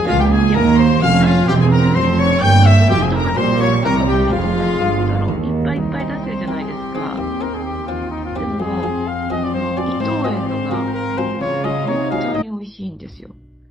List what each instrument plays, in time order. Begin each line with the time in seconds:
0.05 harpsichord A#3 C#4 F4, viola section A#3, trumpet F4, violin section F5
0.09 harpsichord C#2, double bass section C#2, cello section C#2, violin section F5
0.19 trumpet G4, violin section G5
0.32 trumpet G#4, violin section G#5
0.55 harpsichord D#2, double bass section D#2, cello section D#2, viola section A#3, trumpet A#4, violin section A#5
0.79 trumpet C5, violin section C6
1.02 double bass section F1, harpsichord F2, cello section F2, viola section C#4, trumpet F5, violin section F6
1.25 trumpet F4, violin section F5
1.46 double bass section E1, harpsichord E2 C4 G4, cello section E2, viola section C4, trumpet G4, violin section G5
1.61 trumpet G#4, violin section G#5
1.72 trumpet A#4, violin section A#5
1.96 double bass section F1, harpsichord F2, cello section F2, trumpet C5, violin section C6
2.19 trumpet C#5, violin section C#6
2.42 double bass section G1, harpsichord G2, cello section G2, viola section A#3, trumpet G5, violin section G6
2.66 trumpet E5, violin section E6
2.86 cello section F2, harpsichord F2 G#3 C4 F4, viola section C4, trumpet G4, violin section G5
2.90 double bass section F1
3.02 trumpet G#4, violin section G#5
3.13 trumpet A#4, violin section A#5
3.35 double bass section A#1, harpsichord A#2 C#4 G4, cello section A#2, viola section G3, trumpet C5, violin section C6
3.60 trumpet C#5, violin section C#6
3.83 double bass section C2, cello section C3, harpsichord C3 C4 E4, viola section G3, trumpet A#4, violin section A#5
4.07 trumpet G4, violin section G5
4.28 harpsichord G#3 C4 F4, trumpet F4, violin section F5
4.33 double bass section F1, harpsichord F2, cello section F2, viola section G#3, violin section F5
4.80 double bass section G1, cello section G2, harpsichord G2
5.28 double bass section D#2, harpsichord D#2, cello section D#2
5.76 harpsichord C2, cello section C2, viola section C4, trumpet D#4, violin section G5 C6
6.00 harpsichord C4 D#4
6.24 trumpet C5
6.48 harpsichord C4 D#4, trumpet A#4
6.61 trumpet G#4
6.71 trumpet G4
6.95 harpsichord C4 D#4, trumpet G#4
7.18 harpsichord D#2, cello section D#2, trumpet G4
7.41 harpsichord C4 D#4, trumpet A#4
7.54 trumpet G#4
7.65 trumpet G4
7.87 harpsichord C4 D#4, trumpet F4
8.11 trumpet D#4
8.25 trumpet F4
8.36 harpsichord C4 D#4, trumpet G4
8.59 harpsichord F2, cello section F2, viola section C4, trumpet G#4, violin section F5 C6
8.83 harpsichord C4 F4 G#4
9.08 trumpet F5
9.30 harpsichord C4 F4 G#4, trumpet D#5
9.44 trumpet D5
9.54 trumpet C5
9.77 harpsichord C4 F4 G#4, trumpet D5
10.00 harpsichord G#2 G#3, cello section G#2, trumpet C5
10.24 harpsichord C4 F4 G#4, trumpet D#5
10.37 trumpet D5
10.49 trumpet C5
10.71 harpsichord C4 F4 G#4, trumpet A#4
10.94 trumpet A#4
11.18 harpsichord C4 F4 G#4, trumpet C5
11.40 cello section C#3, harpsichord C#3, viola section F4, trumpet C#5, violin section F5 A#5
11.64 harpsichord G#3 C#4 F4, trumpet D#5
11.87 cello section C3, harpsichord C3, viola section D#4, trumpet C#5, violin section G#5
12.11 harpsichord G#3 C#4 F4, trumpet F5
12.34 cello section G#2, harpsichord G#2, trumpet D#5, violin section F5 G5